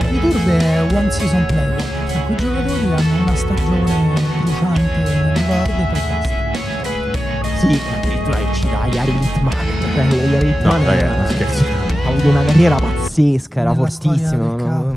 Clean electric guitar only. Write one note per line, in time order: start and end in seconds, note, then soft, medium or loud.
0.00 0.30 E3 medium
0.00 0.31 A3 medium
0.00 0.30 E4 medium
0.00 0.28 G#4 medium
0.30 0.59 A3 soft
0.30 0.59 E4 soft
0.30 0.60 G#4 medium
0.59 0.90 E3 medium
0.59 0.90 A3 medium
0.59 0.89 E4 medium
0.59 0.88 G#4 medium
0.89 1.19 A3 soft
0.89 1.19 E4 soft
0.89 1.19 G#4 medium
1.19 1.49 E3 medium
1.19 1.50 A3 medium
1.19 1.49 E4 medium
1.19 1.48 G#4 medium
1.49 1.78 A3 soft
1.49 1.79 E4 soft
1.49 1.79 G#4 medium
1.78 2.09 E3 medium
1.78 2.09 A3 medium
1.78 2.08 E4 medium
1.78 2.06 G#4 medium
2.08 2.39 A3 medium
2.08 2.39 E4 medium
2.08 2.38 G#4 medium
2.38 2.68 E3 medium
2.38 2.69 B3 medium
2.38 2.68 C#4 medium
2.38 2.66 F#4 loud
2.68 2.97 B3 soft
2.68 2.97 C#4 soft
2.68 2.98 F#4 medium
2.97 3.28 E3 medium
2.97 3.28 B3 medium
2.97 3.27 C#4 medium
2.97 3.26 F#4 medium
3.27 3.57 B3 soft
3.27 3.58 C#4 soft
3.27 3.57 F#4 medium
3.57 3.87 E3 medium
3.57 3.88 B3 medium
3.57 3.87 C#4 medium
3.57 3.85 F#4 medium
3.86 4.15 B3 soft
3.86 4.16 C#4 medium
3.86 4.17 F#4 medium
4.16 4.46 E3 medium
4.16 4.47 B3 medium
4.16 4.46 C#4 medium
4.16 4.44 F#4 loud
4.45 4.75 B3 medium
4.45 4.76 C#4 medium
4.45 4.76 F#4 medium
4.75 5.05 E3 medium
4.75 5.06 A3 medium
4.75 5.05 E4 medium
4.75 5.04 G#4 medium
5.05 5.34 A3 soft
5.05 5.35 E4 soft
5.05 5.35 G#4 medium
5.35 5.65 E3 medium
5.35 5.66 A3 medium
5.35 5.65 E4 medium
5.35 5.63 G#4 medium
5.64 5.94 A3 soft
5.64 5.95 E4 medium
5.64 5.95 G#4 medium
5.94 6.24 E3 medium
5.94 6.25 A3 medium
5.94 6.24 E4 medium
5.94 6.22 G#4 medium
6.24 6.53 A3 soft
6.24 6.54 E4 soft
6.24 6.54 G#4 medium
6.54 6.84 E3 medium
6.54 6.84 A3 medium
6.54 6.84 E4 medium
6.54 6.82 G#4 medium
6.83 7.14 A3 soft
6.83 7.14 E4 soft
6.83 7.14 G#4 medium
7.14 7.44 B2 medium
7.14 7.44 F#3 medium
7.14 7.44 A3 medium
7.14 7.44 D#4 loud
7.14 7.42 G#4 loud
7.43 7.73 A3 soft
7.43 7.73 D#4 soft
7.43 7.73 G#4 medium
7.73 8.03 B2 medium
7.73 8.03 F#3 medium
7.73 8.03 A3 medium
7.73 8.03 D#4 medium
7.73 8.01 G#4 medium
8.02 8.32 A3 soft
8.02 8.33 D#4 soft
8.02 8.32 G#4 medium
8.32 8.62 F#3 medium
8.32 8.63 A3 medium
8.32 8.62 D#4 medium
8.32 8.60 G#4 medium
8.62 8.91 A3 medium
8.62 8.92 D#4 soft
8.62 8.92 G#4 medium
8.92 9.22 B2 medium
8.92 9.22 F#3 medium
8.92 9.22 A3 medium
8.92 9.22 D#4 medium
8.92 9.20 G#4 medium
9.21 9.51 A3 soft
9.21 9.52 D#4 medium
9.21 9.51 G#4 medium
9.51 9.81 E3 medium
9.51 9.82 A3 medium
9.51 9.82 E4 medium
9.51 9.80 G#4 medium
9.82 10.10 A3 soft
9.82 10.11 E4 soft
9.82 10.11 G#4 medium
10.11 10.41 E3 medium
10.11 10.41 A3 medium
10.11 10.41 E4 medium
10.11 10.40 G#4 medium
10.41 10.70 A3 soft
10.41 10.71 E4 soft
10.41 10.71 G#4 medium
10.70 11.00 E3 medium
10.70 11.00 A3 medium
10.70 11.00 E4 medium
10.70 10.98 G#4 medium
10.99 11.29 A3 soft
10.99 11.30 E4 soft
10.99 11.30 G#4 medium
11.30 11.60 E3 medium
11.30 11.60 A3 medium
11.30 11.60 E4 medium
11.30 11.58 G#4 medium
11.59 11.90 A3 soft
11.59 11.90 E4 medium
11.59 11.89 G#4 medium
11.89 12.19 E3 medium
11.89 12.20 B3 medium
11.89 12.20 C#4 medium
11.89 12.18 F#4 medium
12.19 12.48 B3 soft
12.19 12.49 C#4 soft
12.19 12.49 F#4 soft
12.49 12.78 E3 medium
12.49 12.79 B3 medium
12.49 12.79 C#4 medium
12.49 12.77 F#4 medium
12.78 13.08 B3 soft
12.78 13.08 C#4 medium
12.78 13.08 F#4 soft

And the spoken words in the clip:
Non è I mai Turbe è one season player, cioè quei giocatori hanno una stagione bruciante nelle corde e poi basta. Esatto. Sì, addirittura che cita Yari Litmanen. Cioè, Yari No, Litmanen ragazzi, non scherziamo. Ha avuto una carriera pazzesca, era Nella fortissimo.